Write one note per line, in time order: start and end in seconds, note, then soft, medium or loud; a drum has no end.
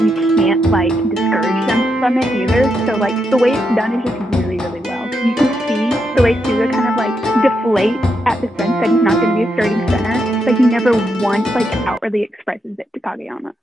0.00 0.44 E3 medium
0.00 0.08 E4 medium
0.08 0.15 E4 soft
0.08 darbuka ka soft
0.16 0.22 E4 medium
0.22 0.29 E4 medium
0.29 1.68 E4 medium
0.37 riq medium
0.37 darbuka tek medium
0.37 frame drum medium
0.63 riq medium
0.63 darbuka dum medium
0.63 frame drum medium
0.89 riq soft
0.89 darbuka tek medium
0.89 frame drum medium
1.16 1.45 A3 medium
1.16 2.33 A4 medium
1.16 darbuka ka soft
1.42 1.71 G3 medium
1.42 2.68 G4 medium
1.42 riq soft
1.62 1.75 B4 medium
1.68 2.24 C4 medium
1.68 2.28 C5 loud
1.68 riq soft
1.68 darbuka tek medium
1.68 frame drum medium
1.96 darbuka ka soft
2.21 2.49 B3 medium
2.21 3.31 B4 loud
2.21 riq soft
2.21 darbuka tek medium
2.21 frame drum medium
2.48 3.55 A3 medium
2.48 2.55 A4 medium
2.48 riq medium
2.48 darbuka dum medium
2.48 frame drum medium
2.56 2.63 A4 medium
2.64 2.70 A4 medium
2.71 2.78 A4 medium
2.71 riq soft
2.71 darbuka tek medium
2.75 2.86 A4 medium
2.75 frame drum medium
2.86 2.94 A4 medium
2.94 3.01 A4 medium
3.01 3.08 A4 soft
3.01 riq soft
3.01 darbuka ka soft
3.09 3.16 A4 medium
3.16 3.24 A4 medium
3.24 3.31 A4 medium
3.24 riq soft
3.24 darbuka ka soft
3.31 3.38 A4 medium
3.38 4.55 A4 medium
3.48 4.83 F4 soft
3.53 4.13 G3 medium
3.53 4.81 G4 medium
3.53 riq medium
3.53 darbuka tek medium
3.53 frame drum medium
3.80 riq soft
3.80 darbuka tek medium
3.94 darbuka ka medium
4.06 riq soft
4.06 darbuka tek medium
4.06 frame drum medium
4.21 darbuka ka medium
4.33 riq medium
4.33 frame drum medium
4.33 darbuka dum medium
4.59 riq medium
4.59 darbuka tek medium
4.59 frame drum medium
4.85 5.40 B3 medium
4.85 5.18 B4 medium
4.85 darbuka ka soft
5.12 5.90 C5 medium
5.12 riq soft
5.37 6.16 D4 medium
5.37 5.44 D5 loud
5.37 riq soft
5.37 darbuka tek medium
5.37 frame drum medium
5.44 5.53 D5 medium
5.53 5.59 D5 medium
5.60 5.67 D5 medium
5.66 5.75 D5 medium
5.66 darbuka ka soft
5.75 6.74 D5 medium
5.91 6.23 C5 medium
5.91 riq medium
5.91 darbuka tek medium
5.91 frame drum medium
6.17 6.45 B3 medium
6.17 6.50 B4 medium
6.17 riq medium
6.17 darbuka dum medium
6.17 frame drum medium
6.43 6.71 C4 medium
6.43 7.50 C5 medium
6.43 riq soft
6.43 darbuka tek medium
6.43 frame drum medium
6.70 7.22 A3 medium
6.70 7.25 A4 medium
6.70 darbuka ka soft
6.98 7.17 G4 medium
6.98 riq soft
7.17 8.43 G4 soft
7.23 7.77 A3 medium
7.23 8.42 A4 medium
7.23 riq medium
7.23 darbuka tek medium
7.23 frame drum medium
7.50 darbuka ka soft
7.76 8.03 C4 medium
7.76 8.84 C5 medium
7.76 riq soft
7.76 darbuka tek medium
7.76 frame drum medium
8.03 riq medium
8.03 frame drum medium
8.03 darbuka dum loud
8.29 riq soft
8.29 darbuka tek medium
8.29 frame drum medium
8.55 8.84 F3 medium
8.55 8.91 F4 medium
8.55 darbuka ka soft
8.82 9.03 E3 medium
8.82 9.17 E4 medium
8.82 riq soft
9.02 9.10 G3 medium
9.09 9.89 F3 medium
9.09 10.46 F4 medium
9.09 riq medium
9.09 darbuka tek medium
9.09 frame drum medium
9.36 darbuka ka soft
9.61 10.90 G4 medium
9.61 riq soft
9.61 darbuka tek medium
9.61 frame drum medium
9.87 11.46 A3 medium
9.87 9.98 A4 medium
9.87 riq medium
9.87 frame drum medium
9.87 darbuka dum medium
9.98 10.04 A4 medium
10.05 10.11 A4 medium
10.11 10.18 A4 medium
10.11 riq medium
10.11 darbuka tek medium
10.11 frame drum medium
10.19 10.25 A4 medium
10.26 10.32 A4 medium
10.33 10.41 A4 medium
10.41 10.48 A4 medium
10.41 riq soft
10.49 10.55 A4 medium
10.55 10.62 A4 medium
10.63 10.70 A4 medium
10.70 10.78 A4 soft
10.79 10.86 A4 medium
10.86 10.92 A4 soft
10.93 10.98 A4 medium
10.93 riq medium
10.93 darbuka tek medium
10.93 frame drum medium
10.98 11.06 A4 medium
11.07 11.14 A4 medium
11.15 11.22 A4 medium
11.19 11.29 A4 medium
11.19 riq medium
11.29 11.97 A4 medium
11.29 riq medium
11.45 11.78 B4 medium
11.45 riq medium
11.45 frame drum medium
11.60 riq medium
11.65 11.97 D5 medium
11.72 11.97 C5 medium
11.72 frame drum medium